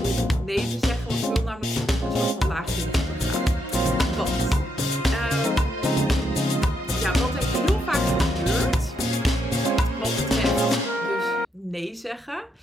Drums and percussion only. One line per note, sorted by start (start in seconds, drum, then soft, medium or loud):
0.04 open hi-hat loud
0.04 low conga medium
0.18 closed hi-hat medium
0.18 low conga loud
0.30 kick loud
0.30 closed hi-hat medium
0.30 high conga medium
0.57 open hi-hat medium
0.57 low conga medium
0.71 closed hi-hat medium
0.83 kick loud
0.83 snare loud
0.83 closed hi-hat medium
1.10 open hi-hat loud
1.10 high conga medium
1.24 closed hi-hat medium
1.36 kick loud
1.36 closed hi-hat medium
1.63 open hi-hat loud
1.76 snare soft
1.76 closed hi-hat medium
1.76 high conga medium
1.89 kick loud
1.89 snare loud
1.89 closed hi-hat medium
2.15 open hi-hat loud
2.28 closed hi-hat medium
2.41 kick loud
2.41 closed hi-hat medium
2.41 high conga medium
2.41 high woodblock medium
2.41 shaker soft
2.67 open hi-hat loud
2.67 low conga medium
2.67 shaker medium
2.80 closed hi-hat medium
2.80 shaker medium
2.94 kick loud
2.94 snare loud
2.94 closed hi-hat medium
2.94 shaker medium
3.21 open hi-hat loud
3.21 high conga medium
3.21 shaker medium
3.33 closed hi-hat medium
3.33 shaker medium
3.47 kick loud
3.47 closed hi-hat medium
3.47 shaker soft
3.73 open hi-hat loud
3.73 shaker medium
3.86 closed hi-hat medium
3.86 high conga medium
3.86 shaker medium
4.00 kick loud
4.00 snare loud
4.00 closed hi-hat medium
4.00 high woodblock medium
4.00 shaker medium
4.12 snare soft
4.25 open hi-hat loud
4.25 low conga medium
4.25 shaker medium
4.40 closed hi-hat medium
4.40 low conga medium
4.40 shaker medium
4.52 kick loud
4.52 closed hi-hat medium
4.52 high conga medium
4.52 high woodblock medium
4.52 shaker soft
4.78 open hi-hat loud
4.78 low conga medium
4.78 shaker medium
4.91 closed hi-hat medium
4.91 shaker medium
5.05 kick loud
5.05 snare loud
5.05 closed hi-hat medium
5.05 shaker soft
5.31 open hi-hat medium
5.31 high conga medium
5.31 shaker medium
5.44 closed hi-hat medium
5.44 shaker medium
5.57 kick loud
5.57 closed hi-hat medium
5.57 high woodblock medium
5.57 shaker soft
5.83 open hi-hat loud
5.83 shaker medium
5.97 closed hi-hat medium
5.97 high conga medium
5.97 shaker medium
6.10 kick loud
6.10 snare loud
6.10 closed hi-hat medium
6.10 shaker soft
6.36 open hi-hat loud
6.36 shaker medium
6.50 closed hi-hat medium
6.50 shaker medium
6.62 kick loud
6.62 closed hi-hat medium
6.62 high conga medium
6.62 high woodblock medium
6.62 shaker soft
6.89 open hi-hat loud
6.89 low conga medium
6.89 shaker medium
7.01 closed hi-hat medium
7.01 shaker medium
7.15 kick loud
7.15 snare loud
7.15 closed hi-hat medium
7.15 shaker soft
7.41 open hi-hat medium
7.41 high conga medium
7.41 shaker medium
7.55 closed hi-hat medium
7.55 shaker medium
7.67 kick loud
7.67 closed hi-hat medium
7.67 shaker soft
7.93 open hi-hat loud
7.93 shaker medium
8.07 closed hi-hat medium
8.07 high conga medium
8.07 shaker medium
8.20 kick loud
8.20 snare loud
8.20 closed hi-hat medium
8.20 high woodblock medium
8.20 shaker medium
8.35 snare soft
8.46 open hi-hat loud
8.46 low conga medium
8.46 shaker medium
8.60 closed hi-hat medium
8.60 low conga medium
8.60 shaker medium
8.73 kick loud
8.73 closed hi-hat medium
8.73 high conga medium
8.73 high woodblock medium
8.73 shaker soft
8.99 open hi-hat loud
8.99 low conga loud
8.99 shaker medium
9.13 closed hi-hat medium
9.13 shaker medium
9.25 kick loud
9.25 snare loud
9.25 closed hi-hat medium
9.25 shaker soft
9.52 open hi-hat loud
9.52 high conga medium
9.52 shaker medium
9.65 closed hi-hat medium
9.65 shaker medium
9.78 kick loud
9.78 closed hi-hat medium
9.78 high woodblock medium
9.78 shaker soft
10.05 open hi-hat loud
10.05 shaker medium
10.18 closed hi-hat medium
10.18 high conga medium
10.18 shaker medium
10.31 snare loud
10.31 closed hi-hat medium
10.31 shaker medium
10.44 snare medium
10.58 open hi-hat loud
10.58 shaker medium
10.71 snare loud
10.71 closed hi-hat medium
10.71 shaker medium